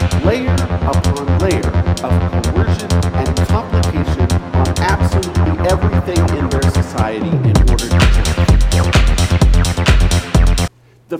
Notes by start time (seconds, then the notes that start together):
0.00 F2, closed hi-hat
0.11 F2, closed hi-hat
0.24 F2
0.47 F2
0.58 F2, closed hi-hat
0.70 F2
0.81 D#2
0.93 F2, closed hi-hat
1.04 F2, closed hi-hat
1.17 closed hi-hat
1.28 F2
1.40 F2, closed hi-hat
1.51 F2, closed hi-hat
1.63 D#2, closed hi-hat
1.74 F2
1.86 F2
1.97 closed hi-hat
2.10 F2
2.21 F2
2.33 F2
2.44 D#2, closed hi-hat
2.56 F2
2.67 F2
2.79 closed hi-hat
2.90 F2, closed hi-hat
3.03 F2, closed hi-hat
3.14 F2
3.26 D#2, closed hi-hat
3.37 F2, closed hi-hat
3.49 F2, closed hi-hat
3.72 F2
3.83 F2, closed hi-hat
3.96 F2
4.07 D#2
4.19 F2
4.30 F2, closed hi-hat
4.53 F2
4.65 F2, closed hi-hat
4.76 F2, closed hi-hat
4.89 D#2, closed hi-hat
5.00 F2
5.12 F2, closed hi-hat
5.23 closed hi-hat
5.35 F2, closed hi-hat
5.46 F2
5.58 F2
5.69 D#2, closed hi-hat
5.82 F2
5.93 F2
6.16 F2, closed hi-hat
6.28 F2, closed hi-hat
6.39 F2
6.51 D#2, closed hi-hat
6.62 F2, closed hi-hat
6.75 F2, closed hi-hat
6.98 F#2, closed hi-hat
7.21 high tom
7.32 mid tom
7.44 mid tom
7.55 F2, kick, closed hi-hat
7.68 F2, closed hi-hat
7.79 open hi-hat
7.91 F2, closed hi-hat
8.01 kick, clap, closed hi-hat
8.14 F2, closed hi-hat
8.25 D#2, open hi-hat
8.38 F2
8.48 F2, kick, closed hi-hat
8.61 closed hi-hat
8.72 F2, open hi-hat
8.84 F2, closed hi-hat
8.94 F2, kick, clap, closed hi-hat
9.07 D#2, closed hi-hat
9.18 F2, open hi-hat
9.30 F2, closed hi-hat
9.41 kick, closed hi-hat
9.54 F2, closed hi-hat
9.65 F2, open hi-hat
9.77 F2, closed hi-hat
9.87 D#2, kick, clap, closed hi-hat
10.00 F2, closed hi-hat
10.11 F2, open hi-hat
10.34 F2, kick, closed hi-hat
10.47 F2, closed hi-hat
10.58 F2, open hi-hat